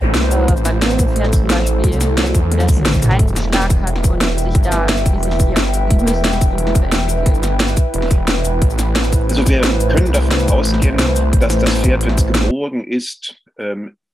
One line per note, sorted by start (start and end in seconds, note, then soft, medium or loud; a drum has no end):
0.00 0.13 A1 loud
0.00 3.15 A3 medium
0.00 3.15 E4 medium
0.00 0.45 B4 medium
0.00 3.15 C5 loud
0.14 0.47 C2 loud
0.14 snare loud
0.14 closed hi-hat medium
0.31 closed hi-hat medium
0.31 cabasa medium
0.48 1.82 A1 medium
0.48 3.17 A4 medium
0.48 kick loud
0.48 closed hi-hat loud
0.57 cabasa soft
0.65 snare soft
0.65 closed hi-hat medium
0.65 cabasa medium
0.82 snare loud
0.82 closed hi-hat medium
0.91 cabasa soft
0.99 kick loud
0.99 closed hi-hat medium
0.99 cabasa medium
1.16 closed hi-hat medium
1.24 snare soft
1.33 kick loud
1.33 closed hi-hat medium
1.33 cabasa medium
1.50 snare loud
1.50 closed hi-hat medium
1.67 closed hi-hat medium
1.67 cabasa medium
1.84 2.33 C2 medium
1.84 kick loud
1.84 closed hi-hat loud
1.92 cabasa soft
2.01 snare soft
2.01 closed hi-hat medium
2.01 cabasa medium
2.18 snare loud
2.18 closed hi-hat medium
2.26 cabasa soft
2.35 2.84 E2 medium
2.35 kick loud
2.35 closed hi-hat medium
2.35 cabasa medium
2.52 closed hi-hat loud
2.52 high tom medium
2.60 snare soft
2.60 high tom medium
2.60 cabasa soft
2.68 kick loud
2.68 closed hi-hat medium
2.68 cabasa medium
2.77 mid tom medium
2.85 3.18 A1 loud
2.85 snare loud
2.85 closed hi-hat loud
2.85 mid tom medium
2.94 kick medium
2.94 mid tom medium
2.94 cabasa soft
3.02 closed hi-hat medium
3.02 mid tom loud
3.02 cabasa medium
3.11 snare soft
3.11 mid tom medium
3.19 4.54 E1 medium
3.19 12.51 E4 medium
3.19 12.51 B4 medium
3.19 8.58 E5 medium
3.19 8.58 G5 loud
3.19 kick loud
3.19 closed hi-hat loud
3.28 cabasa soft
3.36 snare soft
3.36 closed hi-hat medium
3.36 cabasa medium
3.53 snare loud
3.53 closed hi-hat medium
3.62 cabasa soft
3.70 kick loud
3.70 closed hi-hat medium
3.70 cabasa medium
3.87 closed hi-hat loud
3.96 snare soft
4.04 kick loud
4.04 closed hi-hat medium
4.04 cabasa medium
4.21 snare loud
4.21 closed hi-hat loud
4.38 closed hi-hat medium
4.38 cabasa medium
4.55 5.04 G1 medium
4.55 kick loud
4.55 closed hi-hat medium
4.63 cabasa soft
4.72 snare soft
4.72 closed hi-hat medium
4.72 cabasa medium
4.89 snare loud
4.89 closed hi-hat medium
4.97 cabasa soft
5.06 5.55 E1 loud
5.06 kick loud
5.06 closed hi-hat medium
5.06 cabasa medium
5.23 closed hi-hat loud
5.31 snare soft
5.40 kick loud
5.40 closed hi-hat medium
5.40 cabasa medium
5.57 5.89 G1 loud
5.57 snare loud
5.57 closed hi-hat medium
5.74 closed hi-hat medium
5.74 cabasa medium
5.90 7.25 E1 medium
5.90 kick loud
5.90 closed hi-hat medium
5.99 cabasa soft
6.08 snare soft
6.08 closed hi-hat medium
6.08 cabasa medium
6.24 snare loud
6.24 closed hi-hat medium
6.33 cabasa soft
6.41 kick loud
6.41 closed hi-hat medium
6.41 cabasa medium
6.58 closed hi-hat medium
6.67 snare soft
6.75 kick loud
6.75 closed hi-hat medium
6.75 cabasa medium
6.92 snare loud
6.92 closed hi-hat medium
7.09 closed hi-hat medium
7.09 cabasa medium
7.26 7.76 G1 medium
7.26 kick loud
7.26 closed hi-hat medium
7.35 cabasa soft
7.43 snare soft
7.43 closed hi-hat medium
7.43 cabasa medium
7.60 snare loud
7.60 closed hi-hat medium
7.68 cabasa soft
7.77 kick loud
7.77 closed hi-hat medium
7.77 cabasa medium
7.94 8.43 E1 medium
7.94 closed hi-hat medium
8.02 snare soft
8.11 kick loud
8.11 closed hi-hat medium
8.11 cabasa medium
8.28 snare loud
8.28 closed hi-hat medium
8.45 8.60 E1 loud
8.45 closed hi-hat medium
8.45 cabasa medium
8.62 9.96 A1 loud
8.62 12.51 A3 medium
8.62 12.51 C5 medium
8.62 kick loud
8.62 closed hi-hat medium
8.70 cabasa soft
8.79 snare soft
8.79 closed hi-hat medium
8.79 cabasa medium
8.96 snare loud
8.96 closed hi-hat medium
9.04 cabasa soft
9.12 kick loud
9.12 closed hi-hat medium
9.12 cabasa medium
9.29 closed hi-hat medium
9.38 snare soft
9.46 kick loud
9.46 closed hi-hat medium
9.46 cabasa medium
9.63 snare loud
9.63 closed hi-hat medium
9.80 closed hi-hat medium
9.80 cabasa medium
9.97 10.47 C2 medium
9.97 kick loud
9.97 closed hi-hat medium
10.06 cabasa soft
10.14 snare soft
10.14 closed hi-hat medium
10.14 cabasa medium
10.31 snare loud
10.31 closed hi-hat medium
10.40 cabasa soft
10.48 10.98 A1 loud
10.48 kick loud
10.48 closed hi-hat medium
10.48 cabasa medium
10.65 closed hi-hat loud
10.74 snare soft
10.82 kick loud
10.82 closed hi-hat medium
10.82 cabasa medium
10.99 11.32 C2 loud
10.99 snare loud
10.99 closed hi-hat medium
11.16 closed hi-hat medium
11.16 cabasa medium
11.33 12.51 A1 loud
11.33 kick loud
11.33 closed hi-hat medium
11.41 cabasa soft
11.50 snare soft
11.50 closed hi-hat medium
11.50 cabasa medium
11.67 snare loud
11.67 closed hi-hat medium
11.75 cabasa soft
11.84 kick loud
11.84 closed hi-hat medium
11.84 cabasa medium
12.01 closed hi-hat loud
12.09 snare soft
12.18 kick loud
12.18 closed hi-hat medium
12.18 cabasa medium
12.35 snare loud
12.35 closed hi-hat medium